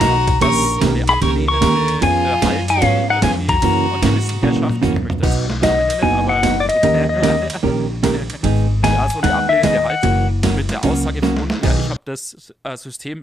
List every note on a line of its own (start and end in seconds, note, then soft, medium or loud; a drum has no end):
0.00 0.40 B1 medium
0.00 0.13 F#3 medium
0.00 0.13 A#3 medium
0.00 0.13 D#4 medium
0.00 0.37 F#4 medium
0.00 0.13 F#4 medium
0.00 0.42 A#5 loud
0.00 kick soft
0.00 snare medium
0.00 hi-hat pedal medium
0.00 ride medium
0.27 kick medium
0.27 ride medium
0.41 0.80 A#1 medium
0.41 0.64 D#3 medium
0.41 0.64 A#3 medium
0.41 0.64 C#4 medium
0.41 0.64 G4 medium
0.41 0.64 A#4 medium
0.41 0.79 A#4 medium
0.41 0.79 C#6 loud
0.41 kick soft
0.41 ride medium
0.81 1.21 B1 medium
0.81 0.93 D#3 medium
0.81 0.94 A#3 medium
0.81 0.93 C#4 medium
0.81 0.94 G4 medium
0.81 0.94 A#4 medium
0.81 kick soft
0.81 snare medium
0.81 hi-hat pedal medium
0.81 ride medium
1.07 1.21 G#4 medium
1.07 1.21 B5 loud
1.07 ride medium
1.21 1.61 C#2 medium
1.21 1.44 D#3 medium
1.21 1.44 A#3 medium
1.21 1.44 C#4 medium
1.21 1.44 G4 medium
1.21 1.34 A#4 medium
1.21 1.45 A#4 medium
1.21 1.30 C#6 loud
1.21 kick soft
1.21 ride medium
1.48 1.99 A#4 medium
1.48 1.98 C#6 loud
1.61 2.01 D#2 loud
1.61 1.73 D#3 medium
1.61 1.73 A#3 medium
1.61 1.73 C#4 medium
1.61 1.73 G4 medium
1.61 1.74 A#4 medium
1.61 kick soft
1.61 snare medium
1.61 hi-hat pedal medium
1.61 ride medium
1.88 ride soft
2.01 2.41 F2 medium
2.01 2.24 F3 medium
2.01 2.24 B3 medium
2.01 2.24 C#4 medium
2.01 2.65 F4 medium
2.01 2.24 G#4 medium
2.01 2.71 G#5 loud
2.01 kick soft
2.01 ride medium
2.42 2.81 F#2 medium
2.42 2.54 F3 medium
2.42 2.54 B3 medium
2.42 2.54 C#4 medium
2.42 2.54 G#4 medium
2.42 kick soft
2.42 snare medium
2.42 hi-hat pedal medium
2.42 ride medium
2.68 3.06 C#4 medium
2.68 3.06 F5 loud
2.68 ride medium
2.82 3.21 G#2 medium
2.82 3.04 F3 medium
2.82 3.04 B3 medium
2.82 3.04 C#4 medium
2.82 3.04 G#4 medium
2.82 kick soft
2.82 ride medium
3.09 3.21 D#4 medium
3.09 3.22 F#5 medium
3.22 3.61 F2 loud
3.22 3.34 F3 medium
3.22 3.34 B3 medium
3.22 3.34 C#4 medium
3.22 3.34 F4 medium
3.22 3.34 G#4 medium
3.22 3.31 G#5 medium
3.22 kick soft
3.22 snare medium
3.22 hi-hat pedal medium
3.22 ride medium
3.48 4.78 F#4 medium
3.48 4.79 A#5 medium
3.48 kick medium
3.48 ride medium
3.62 4.01 F#2 medium
3.62 3.85 C#3 medium
3.62 3.85 E3 medium
3.62 3.85 A#3 medium
3.62 3.85 C#4 medium
3.62 3.85 F#4 medium
3.62 kick soft
3.62 ride medium
4.02 4.41 G#2 medium
4.02 4.14 C#3 medium
4.02 4.14 E3 medium
4.02 4.14 A#3 medium
4.02 4.15 C#4 medium
4.02 4.15 F#4 medium
4.02 kick soft
4.02 snare medium
4.02 hi-hat pedal medium
4.02 ride medium
4.29 ride medium
4.42 4.81 A#2 medium
4.42 4.65 C#3 medium
4.42 4.65 E3 medium
4.42 4.65 A#3 medium
4.42 4.65 C#4 medium
4.42 4.65 F#4 medium
4.42 mid tom medium
4.56 mid tom medium
4.69 mid tom medium
4.82 5.21 F#2 medium
4.82 4.94 C#3 medium
4.82 4.94 E3 medium
4.82 4.94 A#3 medium
4.82 4.94 C#4 medium
4.82 4.95 F#4 medium
4.82 floor tom medium
4.82 hi-hat pedal medium
4.96 floor tom medium
5.10 floor tom loud
5.23 5.87 B1 loud
5.23 5.45 B2 medium
5.23 5.45 F#3 medium
5.23 5.45 B3 medium
5.23 5.45 D#4 medium
5.23 5.45 F#4 medium
5.23 kick medium
5.23 crash medium
5.50 snare medium
5.62 5.74 B2 medium
5.62 5.74 F#3 medium
5.62 5.74 B3 medium
5.62 5.75 D#4 medium
5.62 5.75 F#4 medium
5.62 6.04 D#5 medium
5.62 kick soft
5.62 snare medium
5.62 hi-hat pedal medium
5.62 ride medium
5.90 ride medium
6.02 6.67 F#1 medium
6.02 6.25 B2 medium
6.02 6.25 F#3 medium
6.02 6.25 B3 medium
6.02 6.25 D#4 medium
6.02 6.25 F#4 medium
6.02 6.27 G#5 loud
6.02 kick soft
6.29 6.61 F#5 loud
6.43 6.55 B2 medium
6.43 6.55 F#3 medium
6.43 6.55 B3 medium
6.43 6.55 D#4 medium
6.43 6.55 F#4 medium
6.43 kick soft
6.43 snare medium
6.43 hi-hat pedal medium
6.43 ride medium
6.60 6.68 D5 medium
6.69 ride medium
6.83 7.47 D#2 medium
6.83 7.05 D#3 medium
6.83 7.05 A#3 medium
6.83 7.05 C#4 medium
6.83 7.05 G4 medium
6.83 7.06 A#4 medium
6.83 kick soft
6.83 ride medium
7.09 7.46 D#5 medium
7.22 7.34 D#3 medium
7.22 7.35 A#3 medium
7.22 7.35 C#4 medium
7.22 7.35 G4 medium
7.22 7.35 A#4 medium
7.22 kick soft
7.22 snare medium
7.22 hi-hat pedal medium
7.22 ride medium
7.50 ride medium
7.63 8.28 A#1 medium
7.63 7.85 D#3 medium
7.63 7.85 A#3 medium
7.63 7.85 C#4 medium
7.63 7.85 G4 medium
7.63 7.86 A#4 medium
7.63 kick soft
8.03 8.15 D#3 medium
8.03 8.15 A#3 medium
8.03 8.15 C#4 medium
8.03 8.15 G4 medium
8.03 8.15 A#4 medium
8.03 kick soft
8.03 snare medium
8.03 hi-hat pedal medium
8.03 ride medium
8.30 ride medium
8.43 9.07 G#1 loud
8.43 8.65 D#3 medium
8.43 8.66 G#3 medium
8.43 8.66 B3 medium
8.43 8.66 D#4 medium
8.43 8.66 G#4 medium
8.43 kick soft
8.43 ride medium
8.83 8.95 D#3 medium
8.83 8.95 G#3 medium
8.83 8.95 B3 medium
8.83 8.95 D#4 medium
8.83 8.95 G#4 medium
8.83 9.23 G#5 loud
8.83 kick soft
8.83 snare medium
8.83 hi-hat pedal medium
8.83 ride medium
9.10 ride soft
9.23 9.88 D#2 medium
9.23 9.45 D#3 medium
9.23 9.45 G#3 medium
9.23 9.46 B3 medium
9.23 9.46 D#4 medium
9.23 9.46 G#4 medium
9.23 9.47 F#5 loud
9.23 kick soft
9.23 ride medium
9.49 9.63 E5 medium
9.63 9.75 D#3 medium
9.63 9.75 G#3 medium
9.63 9.75 B3 medium
9.63 9.75 D#4 medium
9.63 9.75 G#4 medium
9.63 9.91 D#5 medium
9.63 kick soft
9.63 snare medium
9.63 hi-hat pedal medium
9.63 ride medium
9.90 10.27 F#5 medium
10.03 10.67 F#1 loud
10.03 10.25 C#3 medium
10.03 10.25 F#3 medium
10.03 10.26 A#3 medium
10.03 10.26 C#4 medium
10.03 10.26 F#4 medium
10.03 kick soft
10.03 ride medium
10.43 10.55 C#3 medium
10.43 10.55 F#3 medium
10.43 10.55 A#3 medium
10.43 10.56 C#4 medium
10.43 10.56 F#4 medium
10.43 kick soft
10.43 snare medium
10.43 hi-hat pedal medium
10.43 ride medium
10.69 snare medium
10.69 ride medium
10.83 11.47 C#2 medium
10.83 11.06 C#3 medium
10.83 11.06 F#3 medium
10.83 11.06 A#3 medium
10.83 11.06 C#4 medium
10.83 11.06 F#4 medium
10.83 kick soft
10.83 ride medium
11.22 11.35 C#3 medium
11.22 11.35 F#3 medium
11.22 11.35 A#3 medium
11.22 11.35 C#4 medium
11.22 11.35 F#4 medium
11.22 snare medium
11.22 hi-hat pedal medium
11.37 snare medium
11.50 snare medium
11.63 11.97 B1 medium
11.63 11.85 B2 medium
11.63 11.85 D#3 medium
11.63 11.85 F#3 medium
11.63 11.86 B3 medium
11.63 11.86 D#4 medium
11.63 11.86 G#4 medium
11.63 kick medium
11.63 crash medium